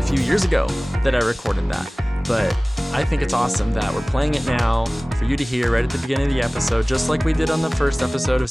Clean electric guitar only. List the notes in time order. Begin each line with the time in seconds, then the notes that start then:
Already playing: F4 F#4 A#4
0.30 F4 F#4 A#4
0.68 muted clean electric guitar stroke
0.94 F4 F#4 A#4
1.20 muted clean electric guitar stroke
1.72 muted clean electric guitar stroke
1.86 muted clean electric guitar stroke
1.98 F4 F#4 A#4
2.38 F4 F#4 A#4
2.77 muted clean electric guitar stroke
3.03 F4 F#4 A#4
3.29 muted clean electric guitar stroke
3.81 D#4 E4 G#4
4.47 D#4 E4 B4
4.85 muted clean electric guitar stroke
5.11 D#4 E4 G#4
5.38 muted clean electric guitar stroke
5.90 muted clean electric guitar stroke
6.03 muted clean electric guitar stroke
6.16 D#4 E4 G#4
6.56 D#4 E4 G#4
6.94 muted clean electric guitar stroke
7.20 D#4 E4 G#4
7.46 G#5, muted clean electric guitar stroke
7.73 E5
7.99 D#5, muted clean electric guitar stroke
8.12 muted clean electric guitar stroke
8.24 D#4 E4 B4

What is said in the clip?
a few years ago that I recorded that. But I think it's awesome that we're playing it now for you to hear right at the beginning of the episode, just like we did on the first episode of